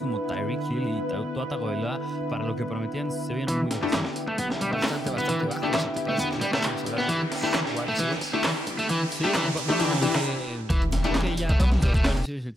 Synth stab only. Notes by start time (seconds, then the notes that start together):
3.82 D4 E4 G4
5.63 D4 E4 G4
7.43 D4 E4 G4
8.33 D4 E4 G4
9.23 D4 E4 G4
9.68 D4 E4 G4
9.79 D4 E4 G4
10.02 D4 E4 G4
11.04 D4 E4 G4